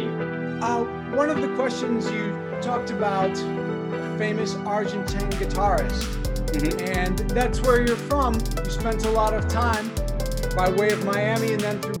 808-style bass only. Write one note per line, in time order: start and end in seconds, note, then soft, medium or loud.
5.08 5.31 E1 loud
5.32 5.65 E1 loud
5.66 5.91 E1 loud
5.90 6.09 B1 loud
6.07 6.24 E1 loud
6.25 6.69 E1 loud
6.94 7.17 E1 loud
7.18 7.51 E1 loud
7.52 7.86 E1 loud
8.11 8.33 B1 loud
8.34 8.78 E1 loud
8.80 9.03 E1 loud
9.04 9.37 E1 loud
9.38 9.72 E2 loud
9.97 10.66 E1 loud